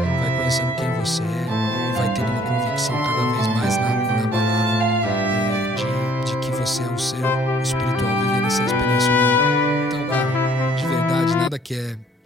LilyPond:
<<
  \new Staff \with { instrumentName = "Violin" } { \time 6/8 \key c \mixolydian \tempo 4. = 84 e''2~ e''8 r8 | \key c \major a''4 f''8 e''8 f''8 e''8 | c'''4 a''8 g''4 g''8 | a''4 f''8 e''4 d''8 |
c''4. r4. | g''2.~ | g''4. d''4. | e''2. | }
  \new Staff \with { instrumentName = "Trumpet" } { \time 6/8 \key c \mixolydian e'4. a'8 g'8 f'8 | \key c \major c''4. b'4. | a'4. g'4. | f'4. g'4. |
e'4. e'8 f'8 g'8 | c''8 g'8 e'8 g'4 a'8 | b'2~ b'8. r16 | g'8 e'8 c'8 e'4 f'8 | }
  \new Staff \with { instrumentName = "Lute" } { \time 6/8 \key c \mixolydian r4. <c' g'>4. | \key c \major <c' e' a'>4. <cis' g' a'>4. | <d' fis' a'>4. <d' g' b'>4. | <c' f' c''>4. <d' f' b'>4. |
r4. <c' e' g'>4. | <c' e' g'>2. | <d' f'>2. | <c' e'>2. | }
  \new Staff \with { instrumentName = "Lute" } { \clef bass \time 6/8 \key c \mixolydian c4. e4. | \key c \major a,8 b,8 g,8 a,8 b,8 cis8 | d8 b,8 a,8 g,8 b,8 a,8 | a,4. g,4. |
c2~ c8 r8 | c4. g,4. | b,4. d4. | c4. e4. | }
  \new Staff \with { instrumentName = "Cello" } { \clef bass \time 6/8 \key c \mixolydian c4. e4. | \key c \major a,8 b,8 g,8 a,8 b,8 cis8 | d8 b,8 a,8 g,8 b,8 a,8 | a,4. g,4. |
c2~ c8 r8 | c4. g,4. | b,4. d4. | c4. e4. | }
>>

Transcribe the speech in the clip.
vai conhecendo quem você é e vai tendo uma convicção cada vez mais inabalável é, de, de que você é um ser espiritual vivendo essa experiência humana. Então, cara, de verdade, nada que é